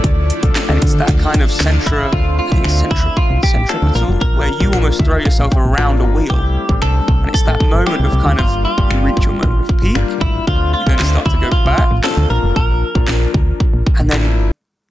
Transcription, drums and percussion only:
0.04 kick, closed hi-hat
0.30 closed hi-hat
0.43 kick, closed hi-hat
0.56 snare, clap, closed hi-hat
0.82 kick, closed hi-hat
1.08 kick, clap, closed hi-hat
1.34 kick, closed hi-hat
1.60 snare, clap, closed hi-hat
1.86 kick, closed hi-hat
2.13 kick
2.52 kick
2.64 finger snap
2.91 kick
3.17 kick
3.43 kick
3.69 finger snap
4.21 kick
4.60 kick
4.73 finger snap
4.99 kick
5.25 kick
5.52 kick
5.78 finger snap
6.30 kick
6.69 kick
6.82 finger snap
7.08 kick
7.34 kick
7.60 kick
7.87 finger snap
8.39 kick
8.78 kick
8.91 finger snap
9.17 kick
9.43 kick
9.69 kick
9.95 finger snap
10.21 kick
10.47 kick
10.87 kick
10.99 snare, clap
11.26 kick
11.52 kick
11.78 kick
12.04 snare, clap
12.56 kick
12.95 kick
13.08 snare, clap
13.34 kick
13.60 kick
13.87 kick
14.12 snare, clap

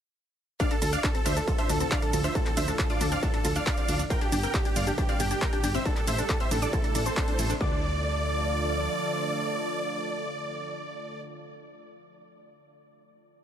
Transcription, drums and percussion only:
0.60 kick, closed hi-hat, shaker
0.71 closed hi-hat
0.82 open hi-hat, ride, shaker
0.93 closed hi-hat, shaker
1.04 kick, clap, closed hi-hat, shaker
1.15 closed hi-hat
1.26 open hi-hat, ride, shaker
1.37 closed hi-hat, shaker
1.48 kick, closed hi-hat, shaker
1.59 closed hi-hat
1.70 open hi-hat, ride, shaker
1.80 closed hi-hat, shaker
1.91 kick, clap, closed hi-hat, shaker
2.02 closed hi-hat
2.13 open hi-hat, ride, shaker
2.24 closed hi-hat, shaker
2.35 kick, closed hi-hat, shaker
2.46 clap, closed hi-hat
2.57 open hi-hat, ride, shaker
2.68 closed hi-hat, shaker
2.79 kick, clap, closed hi-hat, shaker
2.90 closed hi-hat
3.01 open hi-hat, ride, shaker
3.12 closed hi-hat, shaker
3.23 kick, closed hi-hat, shaker
3.34 closed hi-hat
3.45 open hi-hat, ride, shaker
3.56 closed hi-hat, shaker
3.66 kick, clap, closed hi-hat, shaker
3.78 closed hi-hat
3.88 open hi-hat, ride, shaker
3.99 closed hi-hat, shaker
4.10 kick, closed hi-hat, shaker
4.21 closed hi-hat
4.32 open hi-hat, ride, shaker
4.43 closed hi-hat, shaker
4.54 kick, clap, closed hi-hat, shaker
4.65 closed hi-hat
4.76 open hi-hat, ride, shaker
4.87 closed hi-hat, shaker
4.98 kick, closed hi-hat, shaker
5.09 closed hi-hat
5.20 open hi-hat, ride, shaker
5.31 closed hi-hat, shaker
5.42 kick, clap, closed hi-hat, shaker
5.53 closed hi-hat
5.64 open hi-hat, ride, shaker
5.75 closed hi-hat, shaker
5.85 kick, closed hi-hat, shaker
5.96 clap, closed hi-hat
6.07 open hi-hat, ride, shaker
6.18 closed hi-hat, shaker
6.29 kick, clap, closed hi-hat, shaker
6.40 closed hi-hat
6.51 open hi-hat, ride, shaker
6.62 closed hi-hat, shaker
6.73 kick, closed hi-hat, shaker
6.84 closed hi-hat
6.95 open hi-hat, ride, shaker
7.06 closed hi-hat, shaker
7.17 kick, clap, closed hi-hat, shaker
7.28 closed hi-hat
7.39 open hi-hat, ride, shaker
7.50 closed hi-hat, shaker
7.61 kick

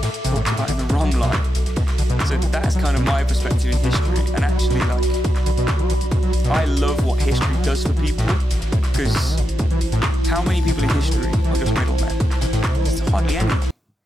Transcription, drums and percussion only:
0.03 snare, closed hi-hat, ride, shaker
0.14 closed hi-hat, shaker
0.25 open hi-hat, ride, shaker
0.36 closed hi-hat, shaker
0.46 snare, clap, closed hi-hat, ride, shaker
0.57 snare, closed hi-hat, shaker
0.68 open hi-hat, ride, shaker
0.79 snare, closed hi-hat, shaker
0.89 kick, closed hi-hat, ride, shaker
1.01 closed hi-hat
1.11 open hi-hat, ride, shaker
1.22 snare, closed hi-hat, shaker
1.33 kick, snare, clap, closed hi-hat, ride, shaker
1.44 closed hi-hat
1.54 snare, open hi-hat, ride, shaker
1.66 snare, closed hi-hat, shaker
1.76 kick, closed hi-hat, ride, shaker
1.88 snare, clap, closed hi-hat, shaker
1.98 open hi-hat, ride, shaker
2.10 closed hi-hat, shaker
2.20 kick, snare, clap, closed hi-hat, ride, shaker
2.31 closed hi-hat, ride
2.42 open hi-hat, ride, shaker
2.53 closed hi-hat, shaker
2.63 kick, closed hi-hat, ride, shaker
2.75 closed hi-hat
2.85 open hi-hat, ride, shaker
2.96 snare, closed hi-hat, shaker
3.07 kick, snare, clap, closed hi-hat, ride, shaker
3.18 closed hi-hat
3.29 open hi-hat, ride, shaker
3.40 snare, closed hi-hat, shaker
3.50 kick, closed hi-hat, open hi-hat, ride, shaker
3.62 closed hi-hat, shaker
3.72 open hi-hat, ride, shaker
3.84 closed hi-hat, shaker
3.94 kick, snare, clap, closed hi-hat, ride, shaker
4.05 snare, closed hi-hat
4.16 open hi-hat, ride, shaker
4.27 closed hi-hat, shaker
4.38 kick, closed hi-hat, ride, shaker
4.49 closed hi-hat
4.59 open hi-hat, ride, shaker
4.70 snare, closed hi-hat, shaker
4.81 kick, snare, clap, closed hi-hat, ride, shaker
4.92 closed hi-hat
5.03 snare, open hi-hat, ride, shaker
5.14 snare, closed hi-hat, shaker
5.24 kick, closed hi-hat, ride, shaker
5.36 snare, clap, closed hi-hat, shaker
5.46 open hi-hat, ride, shaker
5.58 closed hi-hat, shaker
5.68 kick, snare, clap, closed hi-hat, ride, shaker
5.79 closed hi-hat, ride
5.90 open hi-hat, ride, shaker
6.01 closed hi-hat, shaker
6.11 kick, closed hi-hat, ride, shaker
6.23 closed hi-hat
6.33 open hi-hat, ride, shaker
6.44 snare, closed hi-hat, shaker
6.54 kick, snare, clap, closed hi-hat, ride, shaker
6.66 closed hi-hat
6.77 open hi-hat, ride, shaker
6.88 snare, closed hi-hat, shaker
6.98 kick, closed hi-hat, open hi-hat, ride, shaker
7.10 closed hi-hat, shaker
7.20 open hi-hat, ride, shaker
7.31 closed hi-hat, shaker
7.42 kick, snare, clap, closed hi-hat, ride, shaker
7.53 snare, closed hi-hat
7.64 open hi-hat, ride, shaker
7.75 closed hi-hat, shaker
7.85 kick, closed hi-hat, ride, shaker
7.97 closed hi-hat
8.06 open hi-hat, ride, shaker
8.18 snare, closed hi-hat, shaker
8.29 kick, snare, clap, closed hi-hat, ride, shaker
8.40 closed hi-hat
8.50 snare, open hi-hat, ride, shaker
8.61 snare, closed hi-hat, shaker
8.72 kick, closed hi-hat, ride, shaker
8.84 snare, clap, closed hi-hat, shaker
8.94 open hi-hat, ride, shaker
9.05 closed hi-hat, shaker
9.16 kick, snare, clap, closed hi-hat, ride, shaker
9.27 closed hi-hat, ride
9.38 open hi-hat, ride, shaker
9.49 closed hi-hat, shaker
9.59 kick, closed hi-hat, ride, shaker
9.71 closed hi-hat
9.81 open hi-hat, ride, shaker
9.92 snare, closed hi-hat, shaker
10.03 kick, snare, clap, closed hi-hat, ride, shaker
10.14 closed hi-hat
10.24 open hi-hat, ride, shaker
10.36 snare, closed hi-hat, shaker
10.46 kick, closed hi-hat, open hi-hat, ride, shaker
10.57 closed hi-hat, shaker
10.68 open hi-hat, ride, shaker
10.79 closed hi-hat, shaker
10.90 kick, snare, clap, closed hi-hat, ride, shaker
11.01 snare, closed hi-hat
11.11 open hi-hat, ride, shaker
11.23 closed hi-hat, shaker
11.33 kick, closed hi-hat, ride, shaker
11.44 closed hi-hat
11.55 open hi-hat, ride, shaker
11.66 snare, closed hi-hat, shaker
11.76 kick, snare, clap, closed hi-hat, ride, shaker
11.88 closed hi-hat
11.98 snare, open hi-hat, ride, shaker
12.10 snare, closed hi-hat, shaker
12.20 kick, closed hi-hat, ride, shaker
12.31 snare, clap, closed hi-hat, shaker
12.41 snare, open hi-hat, ride, shaker
12.53 snare, closed hi-hat, ride, shaker
12.64 kick, snare, clap, closed hi-hat, ride, shaker
12.75 closed hi-hat, ride
12.85 open hi-hat, ride, shaker
12.97 closed hi-hat, shaker
13.07 kick, closed hi-hat, ride, shaker
13.18 closed hi-hat, shaker
13.29 snare, open hi-hat, ride, shaker
13.40 clap, closed hi-hat, ride, shaker
13.50 kick, clap, closed hi-hat, ride, shaker
13.62 snare, closed hi-hat, ride, shaker

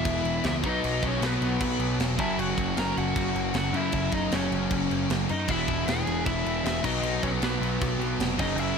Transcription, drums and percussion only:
0.05 kick, crash
0.25 crash
0.44 snare, crash
0.64 kick, crash
0.84 crash
1.03 kick, crash
1.22 snare, crash
1.42 crash
1.61 kick, crash
1.80 crash
2.00 snare, crash
2.19 kick, crash
2.39 crash
2.58 kick, crash
2.77 snare, crash
2.97 crash
3.16 kick, crash
3.36 crash
3.54 snare, crash
3.74 crash
3.92 kick, crash
4.12 kick, crash
4.32 snare, crash
4.52 crash
4.71 kick, crash
4.91 crash
5.10 snare, crash
5.29 crash
5.48 kick, crash
5.68 kick, crash
5.88 snare, crash
6.07 crash
6.26 kick, crash
6.46 crash
6.66 snare, crash
6.84 kick, crash
7.03 crash
7.23 kick, crash
7.42 snare, crash
7.63 crash
7.82 kick, crash
8.01 crash
8.20 snare, crash
8.39 kick, crash
8.58 crash

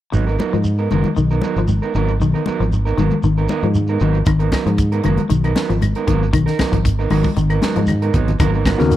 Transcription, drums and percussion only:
0.13 high conga, shekere
0.28 shekere
0.39 high conga, shekere
0.53 shekere
0.64 high conga, shekere
0.78 shekere
0.91 high conga, shekere
1.04 high conga, shekere
1.17 high conga, shekere
1.31 shekere
1.41 high conga, shekere
1.57 shekere
1.68 high conga, shekere
1.83 shekere
1.95 shekere
2.08 shekere
2.20 high conga, shekere
2.35 shekere
2.46 high conga, shekere
2.61 shekere
2.71 high conga, shekere
2.87 shekere
2.98 high conga, shekere
3.11 high conga, shekere
3.23 high conga, shekere
3.38 shekere
3.48 high conga, shekere
3.62 shekere
3.75 high conga, shekere
3.88 shekere
4.00 shekere
4.14 shekere
4.26 kick, closed hi-hat, high conga, claves, shekere
4.40 closed hi-hat, shekere
4.52 kick, snare, closed hi-hat, high conga, claves, shekere
4.66 closed hi-hat, shekere
4.78 kick, closed hi-hat, high conga, shekere
4.92 closed hi-hat, shekere
5.04 closed hi-hat, high conga, claves, shekere
5.17 closed hi-hat, high conga, shekere
5.30 closed hi-hat, high conga, shekere
5.44 closed hi-hat, claves, shekere
5.56 snare, closed hi-hat, high conga, shekere
5.70 closed hi-hat, shekere
5.82 closed hi-hat, high conga, claves, shekere
5.95 closed hi-hat, shekere
6.08 kick, closed hi-hat, shekere
6.23 shekere
6.33 kick, closed hi-hat, high conga, claves, shekere
6.48 snare, closed hi-hat, shekere
6.59 kick, snare, closed hi-hat, high conga, claves, shekere
6.73 kick, closed hi-hat, shekere
6.85 kick, closed hi-hat, high conga, shekere
7.00 shekere
7.10 open hi-hat, high conga, claves, shekere
7.24 kick, high conga, shekere
7.37 closed hi-hat, high conga, shekere
7.50 closed hi-hat, claves, shekere
7.62 snare, closed hi-hat, high conga, shekere
7.76 closed hi-hat, high conga, shekere
7.87 closed hi-hat, low conga, claves, shekere
8.02 closed hi-hat, shekere
8.14 kick, closed hi-hat, low conga, shekere
8.28 closed hi-hat, low conga, shekere
8.40 kick, closed hi-hat, high conga, low conga, claves, shekere
8.54 shekere
8.65 kick, snare, closed hi-hat, high conga, claves, shekere
8.79 snare, closed hi-hat, shekere
8.91 closed hi-hat, high conga, shekere

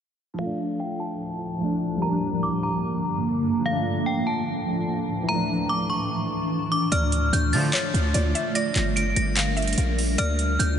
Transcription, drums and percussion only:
6.92 closed hi-hat
7.12 closed hi-hat
7.33 closed hi-hat
7.53 open hi-hat
7.73 clap, closed hi-hat
7.95 closed hi-hat
8.14 closed hi-hat
8.35 closed hi-hat
8.55 closed hi-hat
8.76 clap, closed hi-hat
8.97 closed hi-hat
9.16 closed hi-hat
9.36 clap, closed hi-hat
9.57 closed hi-hat
9.62 closed hi-hat
9.68 closed hi-hat
9.73 closed hi-hat
9.78 closed hi-hat
9.99 open hi-hat
10.19 closed hi-hat
10.39 closed hi-hat
10.60 closed hi-hat

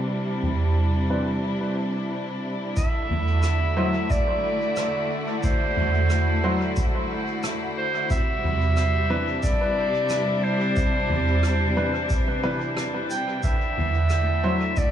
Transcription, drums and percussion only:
0.43 mid tom
2.77 kick, shaker
3.10 mid tom
3.43 cross-stick, shaker
4.10 kick, shaker
4.77 cross-stick, shaker
5.44 kick, shaker
5.77 mid tom
6.10 cross-stick, shaker
6.77 kick, shaker
7.44 cross-stick, shaker
8.10 kick, shaker
8.44 mid tom
8.77 cross-stick, shaker
9.43 kick, shaker
10.10 cross-stick, shaker
10.77 kick, shaker
11.10 mid tom
11.43 cross-stick, shaker
12.10 kick, shaker
12.77 cross-stick, shaker
13.10 shaker
13.43 kick, shaker
13.78 mid tom
14.10 cross-stick, shaker
14.77 kick, shaker

